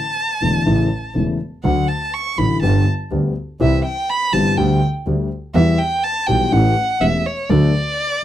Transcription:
Already playing: violin A5
0.42 double bass E1, grand piano E1 E2 D3 E3 A3 E4
0.66 double bass A1, grand piano A1 A2 C#3 E3 A3 E4
1.15 grand piano E1 E2 C#3 E3 A3 E4, double bass E1
1.64 double bass D2, grand piano D2 D3 F#3 A3 F#4, violin F#5
1.88 violin A5
2.14 violin C#6
2.38 double bass A1, grand piano A1 A2 D3 F#3 A3 F#4, violin B5
2.62 double bass G1, grand piano G1 G2 D3 G3 B3 G4, violin A5
3.11 double bass D2, grand piano D2 D3 G3 B3 G4
3.60 double bass C2, grand piano C2 C3 E3 G3 C4 G4, violin E5
3.85 violin G5
4.10 violin B5
4.33 double bass G1, grand piano G1 G2 E3 G3 C4 G4, violin A5
4.57 double bass D2, grand piano D2 D3 G3 A3 G4, violin G5
5.06 double bass D2, grand piano D2 D3 G3 A3 G4
5.55 double bass E2, grand piano E2 E3 G3 B3 G4, violin E5
5.78 violin G5
6.03 violin A5
6.27 double bass B1, grand piano B1 B2 E3 G3 B3 G4, violin G5
6.52 grand piano A1 A2 E3 A3 C#4 G4, double bass A1, violin F#5
7.01 grand piano E1 E2 E3 A3 C#4 G4, double bass E1, violin E5
7.26 violin C#5
7.50 double bass D2, grand piano D2 D3 F#3 A3 D4 A4, violin D5

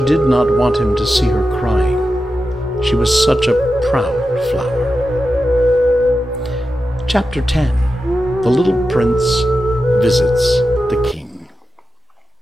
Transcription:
Already playing: synth drone B1, alto flute G#4
1.15 alto flute F#4
2.73 alto flute G#4
3.07 alto flute A4
3.50 alto flute B4
3.59 alto flute C#5
3.65 alto flute B4
3.72 alto flute C#5
3.79 alto flute B4
3.87 alto flute C#5
3.95 alto flute B4
4.05 alto flute C#5
4.11 alto flute B4
4.20 alto flute C#5
4.28 alto flute B4
4.36 alto flute C#5
4.44 alto flute B4
4.54 alto flute C#5
4.61 alto flute B4
4.68 alto flute C#5
4.75 alto flute B4
4.84 alto flute C#5
4.95 alto flute B4
5.01 alto flute C#5
5.09 alto flute B4
5.19 alto flute C#5
5.25 alto flute B4
5.35 alto flute C#5
5.44 alto flute B4
8.04 alto flute F#4
8.92 alto flute A4
9.84 alto flute B4
10.76 alto flute G#4

